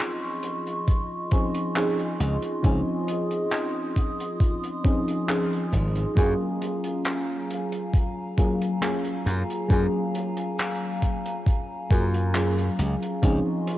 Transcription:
Already playing: F3 C4 C#4 D#4 F4 G#4 D#5 C6 C#6
0.00 closed hi-hat
0.43 closed hi-hat
0.67 closed hi-hat
0.88 kick, closed hi-hat
1.31 F3 C4 C#4 D#4 G#4, kick, closed hi-hat
1.55 closed hi-hat
1.75 F3 C4 C#4 D#4 G#4, clap, closed hi-hat
1.99 closed hi-hat
2.20 C#2, closed hi-hat
2.42 closed hi-hat
2.62 C#2 F3 C4 C#4 D#4 G#4 D#6, kick, closed hi-hat
3.08 closed hi-hat
3.31 closed hi-hat
3.52 clap, closed hi-hat
3.96 kick, closed hi-hat
4.20 closed hi-hat
4.40 kick, closed hi-hat
4.64 closed hi-hat
4.84 F3 C4 C#4 D#4 G#4, kick, closed hi-hat
5.08 closed hi-hat
5.28 F3 C4 C#4 D#4 G#4, clap, closed hi-hat
5.53 closed hi-hat
5.73 G#1, kick, closed hi-hat
5.96 closed hi-hat
6.15 F#2 F#3 A#3 C#4 F4 G#4 F5 G#5 A#5, kick, closed hi-hat
6.62 closed hi-hat
6.84 closed hi-hat
7.05 clap, closed hi-hat
7.50 closed hi-hat
7.72 closed hi-hat
7.93 kick, closed hi-hat
8.37 F#3 A#3 C#4 F4 G#4, kick, closed hi-hat
8.62 closed hi-hat
8.81 F#3 A#3 C#4 F4 G#4, clap, closed hi-hat
9.05 closed hi-hat
9.26 F#2, closed hi-hat
9.50 closed hi-hat
9.68 F#2 F#3 A#3 C#4 F4 G#4, kick, closed hi-hat
10.15 closed hi-hat
10.37 closed hi-hat
10.59 clap, closed hi-hat
11.02 kick, closed hi-hat
11.26 closed hi-hat
11.46 kick, closed hi-hat
11.90 F#2 F#3 A#3 C#4 F4 G#4, kick, closed hi-hat
12.14 closed hi-hat
12.34 F#3 A#3 C#4 F4 G#4, clap, closed hi-hat
12.59 closed hi-hat
12.79 C#2, closed hi-hat
13.03 closed hi-hat
13.22 C#2 F3 C4 C#4 D#4 F4 G#4 D#5 C6 C#6, kick, closed hi-hat
13.67 closed hi-hat

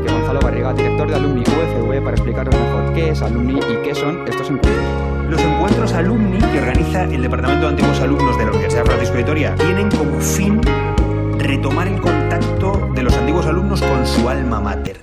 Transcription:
Already playing: D#3 G3 A#3 C#4 D#4 A#4 C#5 D#5 G5
0.07 G1 C#4 D#4 A#4, ride
0.40 G#1 G#2 C4 D#4 G#4 C#5 D#5, kick, ride
0.46 C#4
0.76 G#4, ride
1.12 F#4, snare, ride
1.45 G#1 G#2 C4 D#4 G#4 C5 C6, snare, clap, ride
1.50 C4 D#4 G#4
1.81 ride
2.17 C2, kick, ride
2.51 C#2 C#3 C#4 F4 G#4 C#5 F5 C#6, kick, ride
2.87 ride
3.23 snare, ride
3.56 C#4 F4 A#4
3.61 A#4
3.96 G#4
4.31 F#4
4.62 C#2 F3 C#4 F4 G#4 C#5 F5 C#6, kick, crash
4.67 A#4
4.98 ride
5.34 B3 D4 G#4, snare, ride
5.68 A#1 A#2 B3 F4 G#4 A#4 C#5 D5 G#5 B5, snare, ride
5.78 D5
6.05 ride
6.40 D2 A#3 D#4 F#4, kick, ride
6.74 D#2 D#3 D#4 F4 A#4 D#5 D#6, kick, ride
6.82 F#4
7.10 ride
7.46 F4, snare, ride
7.79 C#2 C#3 G#3 C#4 D4 F4 G#4 B4 C#5 F5 C#6, snare, ride
7.83 C#5
8.16 B4, snare, ride
8.51 F1 A4, ride
8.85 F#1 C#4 F#4 A4 A#4 C#5 F#5, kick, ride
8.90 F#4 A#4 C#5
9.21 ride
9.57 C#4 G4 A#4, snare, ride
9.91 D#2 D#3 G3 A#3 C#4 D#4 A#4 D#5 G5 C#6, snare, ride
10.27 ride
10.63 G1 C#4 D#4 G#4, kick, ride
10.97 G#1 G#2 C#4 D#4 G4 G#4 C#5, kick, ride
11.07 G#4
11.33 ride
11.70 F#4, snare, ride
12.03 G#1 G#2 C4 D#4 F4 G#4 C5 D#5 C6, snare
12.07 G#3
12.41 snare
12.57 mid tom
12.74 C2, floor tom
13.07 C#2 C#3 C#4 F4 G#4 F5, kick, ride
13.12 C#4 F4 G#4
13.45 ride
13.81 F4 G#4 C5, snare, ride
14.15 C#4 E4 G#4, snare, clap, ride
14.22 F4
14.51 ride

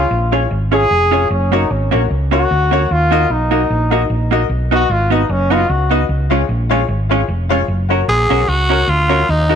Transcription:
Already playing: F4
0.11 A#1
0.31 C#4 F4 G#4 C#5
0.50 G#1 G#4 C#5
0.71 C#4 F4 G#4 C#5
0.91 F1
1.11 C#4 F4 G#4 C#5
1.30 F#1 C#4
1.52 A#3 C#4 D#4 F#4 A#4 C#5
1.70 G#1 C#4
1.91 A#1 A#3 C#4 F#4 A#4 C#5
2.10 C#2 A#4 C#5
2.31 A#3 C#4 F#4 A#4 C#5
2.51 D2
2.71 A#3 C#4 F#4 A#4 C#5
2.91 D#2 F4
3.11 A#3 D#4 F#4 A#4 D#5
3.30 B1 D#4
3.51 A#3 D#4 F#4 A#4 D#5
3.69 A#1 A#4
3.90 A#3 D#4 F#4 A#4 D#5
4.10 A#1
4.31 A#3 D#4 F#4 A#4 D#5
4.49 B1
4.71 B3 D#4 F#4 B4 D#5
4.89 G#1 F4
5.10 B3 D#4 F#4 B4 D#5
5.29 F#1 C#4 B4 D#5
5.50 B3 D#4 F4 F#4 B4 D#5
5.69 C#2 F#4
5.90 B3 D#4 F#4 B4 D#5
6.09 C#2
6.30 G#3 C#4 F4 G#4 C#5
6.49 A#1
6.70 G#3 C#4 F4 G#4 C#5
6.88 G#1
7.09 G#3 C#4 F4 G#4 C#5
7.28 F1
7.49 G#3 C#4 F4 G#4 C#5
7.68 F#1
7.89 C#4 F#4 A#4 C#5
8.08 A#1 G#4
8.29 B1 C#4 F#4 A#4 C#5
8.48 C#2 F#4
8.69 C#4 F#4 A#4 C#5
8.88 D2 F4
9.09 C#4 F#4 A#4 C#5
9.29 D#2 D#4
9.49 D#4 F#4 A#4 D#5

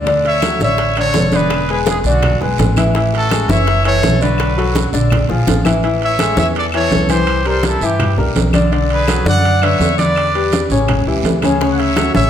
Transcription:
Already playing: D2
0.06 D3 D4 D5, high bongo, high conga, high timbale, long guiro
0.25 C#5 E5, high bongo, high conga, high timbale
0.42 F#3 F#4 A4, high bongo, high conga, high timbale, low timbale, short guiro, claves
0.59 A1 D3 D4 C#5 E5, high conga, short guiro
0.78 high bongo, high conga, high timbale, long guiro
0.96 D3 D4 A4 C#5, high bongo, high conga, high timbale, claves
1.14 E1, high bongo, low bongo, high conga, low timbale, short guiro
1.32 D3 D4 G#4 B4 D5, high bongo, high conga, high timbale, short guiro
1.50 high bongo, high conga, high timbale, long guiro, claves
1.69 G#3 G#4 B4, high conga, high timbale
1.86 E4, high bongo, high conga, high timbale, low timbale, short guiro
1.90 G#4
2.04 B1 D3 D4 D5, high bongo, high conga, short guiro
2.08 F#4
2.22 high bongo, high conga, low conga, high timbale, long guiro, claves
2.40 B1 G#3 G#4 B4, high bongo, high conga, low conga
2.58 A1, high bongo, low bongo, high conga, high timbale, low timbale, short guiro
2.76 E3 E4 E5, high bongo, high conga, high timbale, short guiro, claves
2.95 E3 E4 E5, high bongo, high conga, high timbale, long guiro
3.13 F#4 A4, high bongo, high conga, high timbale
3.31 G#3 G#4 A4, high bongo, high conga, high timbale, low timbale, short guiro, claves
3.48 F#1 E3 E4 C#5 E5, high conga, short guiro
3.67 high bongo, high timbale, long guiro
3.84 E3 E4 A4 C#5 E5, high bongo, high conga, high timbale, claves
4.03 B1, high bongo, low bongo, high conga, low timbale, short guiro
4.21 D3 D4 F#4 B4 D5, high bongo, high timbale, short guiro
4.38 high bongo, high conga, high timbale, long guiro, claves
4.58 F#3 F#4 A4, high conga, high timbale
4.75 high bongo, high conga, high timbale, low timbale, short guiro
4.93 A#1 D3 D4 D5, high bongo, high conga, short guiro
5.10 low bongo, high conga, low conga, high timbale, long guiro, claves
5.29 A#1 F3 F4 G#4, low bongo, high conga
5.47 A1, low bongo, high conga, high timbale, low timbale, short guiro
5.65 E3 E4 E5, low bongo, high conga, high timbale, short guiro, claves
5.83 E3 E4 E5, high conga, high timbale, long guiro
6.01 C#5 E5, high conga, high timbale
6.19 G#3 G#4 A4, high conga, high timbale, low timbale, short guiro, claves
6.37 E2 E3 E4 C#5 E5, high conga, short guiro
6.55 A4 D5, high conga, high timbale, long guiro
6.72 E3 E4 A4 C#5 E5, high conga, high timbale, claves
6.91 C2, high conga, low timbale, short guiro
7.09 E3 E4 G4 C5 E5, high conga, high timbale, short guiro
7.27 high conga, high timbale, long guiro, claves
7.45 G3 G4 A4 A#4 C5, high conga, high timbale
7.63 E4, high conga, high timbale, low timbale, short guiro
7.67 A4
7.81 G2 E3 E4 G4 E5, high conga, short guiro
8.00 high conga, low conga, high timbale, long guiro, claves
8.17 C2 G3 G4 A#4, high conga, low conga
8.35 B1, high conga, high timbale, low timbale, short guiro
8.53 D3 D4 D5, high conga, high timbale, short guiro, claves
8.72 D3 D4 D5, high conga, high timbale, long guiro
8.90 G#4 B4, high conga, high timbale
9.08 F#3 F#4 A4, high conga, high timbale, low timbale, short guiro, claves
9.25 F#2 D3 D4 D5 F#5, high conga, short guiro
9.43 high conga, high timbale, long guiro
9.62 D3 D4 B4 C#5 E5, high conga, high timbale, claves
9.80 E2, high conga, low timbale, short guiro
9.98 D3 D4 B4 D5, high conga, high timbale, short guiro
10.15 high conga, high timbale, long guiro, claves
10.35 G3 G4 B4, high conga, high timbale
10.52 high conga, high timbale, low timbale, short guiro
10.70 A1 C#3 C#4 C#5, high conga, short guiro
10.88 high conga, low conga, high timbale, long guiro, claves
11.06 C#2 E3 E4 G4, high conga
11.23 D2, high conga, high timbale, low timbale, short guiro
11.42 C#3 C#4 C#5, high conga, high timbale, short guiro, claves
11.60 C#3 C#4 C#5, high bongo, high conga, high timbale, long guiro
11.71 F#5
11.79 C#5 E5, high bongo, high conga, high timbale
11.96 F#3 F#4 A4, high bongo, high conga, high timbale, low timbale, short guiro, claves
12.14 A1 C#3 C#4 C#5 E5, high conga, short guiro

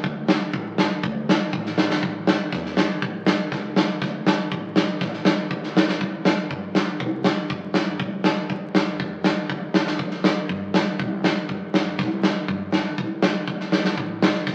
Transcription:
0.04 D2, kick
0.28 snare
0.53 A1, kick
0.78 snare
1.03 D2, kick
1.29 snare
1.53 A1, kick
1.66 snare
1.78 snare
1.90 snare
2.02 A1, kick
2.27 snare
2.52 E2, kick, snare
2.66 snare
2.77 snare
3.02 A1, kick
3.26 snare
3.51 C#2, kick, snare
3.76 snare
4.01 D2, kick, snare
4.27 snare
4.52 A1, kick
4.76 snare
5.01 A1, kick, snare
5.13 snare
5.25 E2, snare
5.50 D2, kick
5.64 snare
5.76 C2, snare
5.88 snare
6.01 C2, kick
6.25 snare
6.50 G2, kick
6.75 snare
7.00 C2, kick
7.24 snare
7.50 G2, kick
7.74 snare
8.00 C2, kick
8.24 snare
8.49 G2, kick
8.75 snare
8.99 F2, kick
9.24 snare
9.49 D2, kick
9.74 snare
9.87 snare
9.99 C2, kick
10.11 snare
10.24 snare
10.49 G2, kick
10.74 snare
10.99 C2, kick
11.24 snare
11.49 G2, kick
11.74 snare
11.98 C2, kick, snare
12.23 snare
12.48 G2, kick
12.72 snare
12.98 C2, kick
13.22 snare
13.47 E2, kick
13.60 snare
13.72 snare
13.85 snare
13.97 A1, kick
14.22 snare
14.34 snare
14.47 E2, kick, snare

